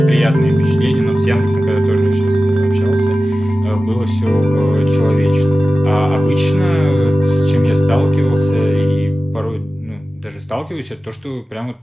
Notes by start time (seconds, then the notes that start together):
Already playing: A4
0.00 D3 E3 C4
0.08 D3 E3 C4
0.17 D3 E3 C4
0.34 G2 A3 B3 G4
0.42 G2 A3 B3 G4
0.50 A3 B3 G4
0.55 G2 G4
0.59 A3 B3
0.63 G2 A3 G4
0.71 G2 B3 G4
0.75 A3 G4
0.80 B3
0.84 G2 A3 G4
0.88 A3 B3
0.94 G2 B3 G4
1.00 A3 G4
1.05 G2 A3 B3
1.09 G4
1.14 G2 A3 B3 G4
1.24 G2 A3 B3 G4
1.32 G2 A3 B3 G4
1.39 A3 B3 G4
1.43 G2 G4
1.49 A3 B3
1.54 G2 B3 G4
1.58 A3
1.62 G2 G4
1.67 A3 B3 G4
1.74 G2 A3 B3 G4
1.83 G2 A3 B3 G4
1.91 G2 A3 B3 G4
1.98 G4
2.02 G2 A3 B3 G4
2.10 G2 A3 B3 G4
2.20 G2 A3 B3 G4
2.27 A3 B3 G4
2.33 G2 A3 G4
2.38 B3
2.42 G2 A3 G4
2.47 B3 G4
2.53 G2 A3 B3 G4
2.63 G2 A3 B3 G4
2.71 G2 A3 B3 G4
2.78 A3 B3 G4
2.83 G2 G4
2.89 A3 B3 G4
2.93 G2
2.98 A3 B3 G4
3.02 G2 B3
3.07 A3 G4
3.12 G2 B3 G4
3.16 A3
3.22 G2 A3 B3
3.32 G2 A3 B3
3.41 G2 A3 B3
3.49 G2 A3 B3
3.57 A3 B3
3.62 G2 B3
3.67 A3
3.72 G2 A3 B3
3.82 G2 A3 B3
3.91 G2 A3 B3
3.99 G2 A3 B3
4.08 G2 A3 B3
4.17 A3 B3
4.26 G2 D3 B3 D4 G4 B4
4.33 G2 D3 B3 D4 G4 B4
4.40 B3 D4 G4 B4
4.45 G2 D3 B4
4.51 D3 B3 D4 G4 B4
4.58 G2 B3 D4 G4 B4
4.62 D3
4.67 G2 D3 B3 D4 G4 B4
4.74 G2 D4 G4 B4
4.78 D3 B3 G4 B4
4.85 G2 D3 B3 D4 G4 B4
4.93 G2 D3 B3 D4 G4 B4
5.01 D3 D4 G4 B4
5.06 G2 B3 B4
5.10 D3 B3 D4 G4
5.15 G2 D4 B4
5.20 D3 B3 G4 B4
5.25 G2 D3 D4 G4 B4
5.32 G2 B3 D4 B4
5.37 D3 B3 G4
5.43 G2 D3 D4 G4 B4
5.49 B3 D4 G4 B4
5.55 G2 D3 B4
5.60 B3 D4 G4 B4
5.64 G2 D3 G4
5.68 B3 D4 B4
5.73 G2 D3 B3 D4 G4 B4
5.81 D3 D4 G4 B4
5.86 G2 B3 B4
5.90 D3 B3 D4 G4
5.96 G2 D3 B4
6.00 B3 D4 G4 B4
6.06 G2 D3 D4 G4
6.10 B3 B4
6.16 G2 D3 D4 G4 B4
6.20 B3 D4 G4 B4
6.26 G2 D3 B3
6.30 D4 G4 B4
6.35 G2 D3 B3 B4
6.39 D4 G4 B4
6.44 G2 D3 B3
6.48 D4 G4 B4
6.52 D3 B3 G4 B4
6.57 G2 D4
6.61 D3 B3 D4 G4 B4
6.67 G2 B3 B4
6.72 D3 D4 G4 B4
6.78 G2 D3 B3 G4
6.83 B3 D4 B4
6.88 G2 D3 D4 G4 B4
6.96 G2 D3 B3 D4 G4 B4
7.04 D3 B3 D4 G4 B4
7.09 G2 B4
7.14 D3 B3 D4 G4
7.18 G2 G4 B4
7.23 D3 B3 D4 B4
7.29 G2 D3 B3 D4 G4 B4
7.37 B3 D4 G4 B4
7.41 G2 D3 G4
7.46 D3 B3 D4 B4
7.51 G2 G4 B4
7.56 D3 B3 D4 B4
7.60 G2 G4
7.65 D3 B3 D4 G4 B4
7.70 G2 D4 B4
7.74 D3 B3 G4
7.79 G2 B3 D4 G4 B4
7.84 D3 B4
7.90 G2 D3 B3 D4 G4 B4
7.99 G2 D3 B3 D4 G4 B4
8.06 D3 B3 D4 G4 B4
8.11 G2 D4 G4 B4
8.16 D3 B3
8.20 G2 G4 B4
8.24 D3 B3 D4 B4
8.30 G2 B3 D4 G4
8.34 D3 G4 B4
8.40 G2 D3 B3 D4 B4
8.45 G4 B4
8.49 G2 D3 B3 D4
8.53 G4 B4
8.58 G2 B3 D4 G4 B4
8.62 D3 D4
8.68 G2 D3 B3 G4 B4
8.75 B3 D4 G4 B4
8.80 G2 D3 D4 B4